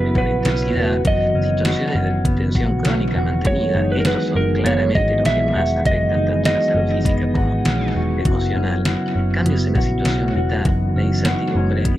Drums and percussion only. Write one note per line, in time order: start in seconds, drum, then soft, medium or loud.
0.15 kick medium
0.45 snare medium
0.45 closed hi-hat medium
1.05 kick loud
1.05 closed hi-hat medium
1.65 snare loud
1.65 closed hi-hat medium
2.25 kick medium
2.25 closed hi-hat medium
2.55 kick medium
2.85 snare medium
2.85 closed hi-hat medium
3.45 kick medium
3.45 closed hi-hat medium
4.05 snare loud
4.05 closed hi-hat medium
4.66 closed hi-hat medium
4.95 kick medium
5.25 snare medium
5.25 closed hi-hat medium
5.85 kick loud
5.85 closed hi-hat medium
6.45 snare loud
6.45 closed hi-hat medium
7.05 kick medium
7.05 closed hi-hat medium
7.35 kick medium
7.65 snare medium
7.65 closed hi-hat medium
8.25 kick loud
8.25 closed hi-hat medium
8.85 snare loud
8.85 closed hi-hat medium
9.46 closed hi-hat medium
9.75 kick medium
10.05 snare medium
10.05 closed hi-hat medium
10.65 kick loud
10.65 closed hi-hat medium
11.25 snare loud
11.25 closed hi-hat medium
11.85 kick medium
11.85 closed hi-hat medium